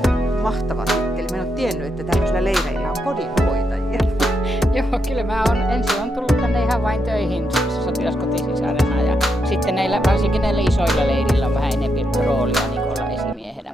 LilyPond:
<<
  \new Staff \with { instrumentName = "Synth keys" } { \time 4/4 \key e \major \tempo 4 = 72 << { r2. r16 <fis'' b''>16 <dis'' gis''>16 <b' e''>16~ | <b' e''>16 r2. r8. | r2. <cis'' fis''>16 <d'' gis''>16 <cis'' fis''>16 <e'' a''>16~ | <e'' a''>16 r2 r8. <b' e''>16 <cis'' fis''>16 <dis'' gis''>16 <b' e''>16 | } \\ { <e b fis' gis' dis''>8 r8 <e b fis' gis' dis''>4 r8 <e b fis' gis' cis'' dis''>4 r8 | <fis cis' gis' a' e''>8 r8 <fis cis' gis' a' e''>4 r8 <fis cis' gis' a' e'' fis''>4 <b, b d' a' b' cis''>8~ | <b, b d' a' b' cis''>8 r8 <b, b d' a' b'>4 r8 <b, b cis' d' a' cis''>4 r8 | <a, a b gis' cis''>8 r8 <a, a b gis' c'' cis''>4 r8 <a, a b gis' b' cis''>4 r8 | } >> }
  \new Staff \with { instrumentName = "Analog synth pad" } { \time 4/4 \key e \major r1 | r1 | <a b d'>1 | <cis' gis'>1 | }
  \new Staff \with { instrumentName = "808-style bass" } { \clef bass \time 4/4 \key e \major e,,4.~ e,,16 fis,,8. e,,4 r8 | fis,,8. fis,,8. fis,,4 fis,,8 r8 b,,8~ | b,,2~ b,,8 b,,8. d,16 r8 | a,,8. a,,8 cis,16 a,,2~ a,,8 | }
  \new DrumStaff \with { instrumentName = "Drums" } \drummode { \time 4/4 <hh bd>4 <hc hh>8 hh8 hh8 <hh bd>8 <hc hh>8 hh8 | <hh bd>8. bd16 <hc hh>8 <hh bd>8 hh8 <hh bd>8 <hc hh>8 <hh bd>8 | hh4 <hc hh>8 hh8 hh8 <hh bd>8 <hc hh>8 hh8 | <hh bd>8. bd16 <hc hh>8 <hh bd>8 hh8 hh8 <hc hh>8 hh8 | }
>>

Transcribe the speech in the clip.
Mahtava titteli. Mä en ole tiennyt, että tämmöisillä leireillä on kodinhoitajia. Joo, kyllä mä oon, ensin on tullut tänne ihan vain töihin sotilaskotisisarena ja sitten näillä, varsinkin näillä isoilla leirillä on vähän enemmän roolia niin olla esimiehenä,